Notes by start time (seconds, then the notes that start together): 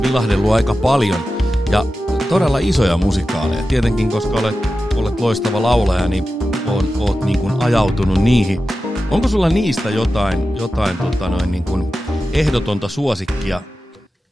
Already playing: G4
0.05 snare, clap
0.18 G#3 C4 D#4 A#4, closed hi-hat
0.31 G#1 F4, kick, clap, closed hi-hat
0.46 closed hi-hat
0.58 A#1 G#3 C4 D#4 F4 G#4, kick, closed hi-hat
0.73 closed hi-hat
0.80 A4
0.85 G#3 C4 D#4 G4 A#4, closed hi-hat
1.00 closed hi-hat
1.13 snare, clap
1.26 G#3 C4 D#4 F4, closed hi-hat
1.39 A#1 A#4, kick, open hi-hat
1.54 kick, closed hi-hat
1.67 C2 A#3 D4 D#4 G4 A4, kick, closed hi-hat
1.81 closed hi-hat
1.94 G4, closed hi-hat
2.08 C2 A#3 D4 D#4 G4, closed hi-hat
2.21 C3, snare, clap
2.35 C3 A#3 D4 D#4 A4, closed hi-hat
2.48 kick, closed hi-hat
2.62 C2, closed hi-hat
2.74 D#2 A#3 D4 D#4 A4, kick, closed hi-hat
2.89 closed hi-hat
3.01 C2 A#3 D4 D#4 G4, kick, closed hi-hat
3.17 closed hi-hat
3.29 A5, snare, clap
3.43 D#2 A#3 D4 D#4 G4, closed hi-hat
3.56 F1, open hi-hat
3.70 G1, kick, closed hi-hat
3.82 F1 G#3 C4 D#4 F4 G4, kick, closed hi-hat
3.97 closed hi-hat
4.10 G#4, closed hi-hat
4.24 F1 G#3 C4 D#4 G4, closed hi-hat
4.37 snare, clap
4.51 G#3 C4 D#4 G4, closed hi-hat
4.64 G#1 G#4, kick, clap, closed hi-hat
4.79 closed hi-hat
4.90 A#1 G#3 C4 D#4 G4, kick, closed hi-hat
5.05 closed hi-hat
5.13 E4
5.18 G#3 C4 D#4 F4 G4, closed hi-hat
5.33 closed hi-hat
5.45 snare, clap
5.59 G#3 C4 D#4 A#4, closed hi-hat
5.72 A#1, kick, open hi-hat
5.86 kick, closed hi-hat
5.99 C2 A#3 D4 D#4 G4, kick, closed hi-hat
6.14 closed hi-hat
6.26 closed hi-hat
6.40 C2 A#3 D4 D#4 G4, closed hi-hat
6.53 C3, snare, clap
6.67 C3 A#3 D4 D#4 A4, closed hi-hat
6.80 D#4, kick, open hi-hat
6.94 C2, closed hi-hat
7.07 A#3 D4 D#4 G4, kick, closed hi-hat
7.21 C3, closed hi-hat
7.34 A#3 D4 D#4 G4, kick, closed hi-hat
7.49 C3, closed hi-hat
7.53 F4
7.61 D#4, clap, high tom
7.72 G1 A#3 D4
7.76 D4 D#4 G4, mid tom
7.81 D#4
7.88 F1, mid tom
8.03 G1, floor tom
8.16 F1 G#3 C4 D#4 G4, kick, closed hi-hat
8.43 closed hi-hat
8.57 F1
8.69 snare, clap, closed hi-hat
8.83 G#3 C4 D#4 A#4
8.96 G#1, clap, closed hi-hat
9.10 G#3 C4 D#4 G4
9.23 A#1, kick, closed hi-hat
9.50 G#3 C4 D#4 F4, kick, closed hi-hat
9.77 snare, clap, closed hi-hat
9.92 G#3 C4 D#4 G4
10.04 A#1, kick, open hi-hat
10.31 C2 A#3 D4 D#4 G4, kick, closed hi-hat
10.59 closed hi-hat
10.73 C2
10.86 C3, snare, clap, closed hi-hat
11.00 C3 A#3 D4 D#4 F4
11.13 kick, closed hi-hat
11.27 C2 A#3 D4 D#4 A4
11.39 D#2, kick, closed hi-hat
11.66 C2 A#3 D4 D#4 G4, closed hi-hat
11.93 snare, clap, closed hi-hat
12.08 D#2 A#3 D4 D#4 G4
12.20 F1, open hi-hat
12.35 G1, kick
12.47 F1 G#3 C4 D#4 G4, kick, snare, clap
13.29 F1 G#3 C4 D#4 G4, kick, clap, crash